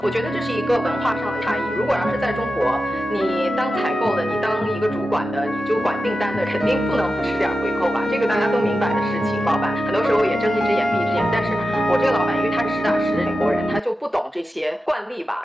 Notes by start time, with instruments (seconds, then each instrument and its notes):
Already playing: grand piano B2 G#3 B3 C#4 D#4 B4 C#5 B5 C#6, oboe B4
0.27 grand piano C#4, oboe C#5
0.57 grand piano D#4
0.85 grand piano C#4 E5 E6, oboe B4
1.17 grand piano B3
1.45 grand piano G#3 B4 B5
1.76 grand piano B2
2.02 grand piano C#2 C#5 C#6, oboe C#5
2.34 grand piano G#3
2.61 grand piano C#4 B4 B5
2.92 grand piano D#4
3.21 grand piano C#4, oboe E5
3.48 grand piano B3
3.74 grand piano G#3 F#4 F#5, oboe D#5
4.05 grand piano G#2
4.31 grand piano G#3 G#4 G#5
4.61 grand piano G#2
4.89 grand piano C#4
5.18 grand piano D#4
5.46 grand piano C#4, oboe C#5
5.77 grand piano B3
6.04 grand piano G#3, oboe B4
6.34 grand piano G#2
6.60 grand piano C#2 D#4 D#5, oboe A#4
6.91 grand piano G#3
7.19 grand piano C#4 F4 F5
7.49 grand piano D#4
7.79 grand piano C#4
8.06 grand piano A#3
8.33 grand piano G#3 G#4 G#5
8.63 grand piano G#2
8.90 grand piano G#3 A#4 A#5, oboe C#5
9.21 grand piano G#2
9.48 grand piano C#4, oboe D#5
9.78 grand piano D#4
10.04 grand piano C#4 C#5 C#6, oboe F5
10.33 grand piano A#3
10.61 grand piano G#3 G#4 G#5
10.92 grand piano G#2
11.17 grand piano A#1 A#4 A#5, oboe D#5
11.48 grand piano G#3
11.73 grand piano C#4 G#4 G#5
12.03 grand piano D#4
12.31 grand piano C#4
12.58 grand piano A#3
12.85 grand piano G#3 D#4 D#5
13.14 grand piano F2
13.41 grand piano G#3 F4 F5
13.72 grand piano F2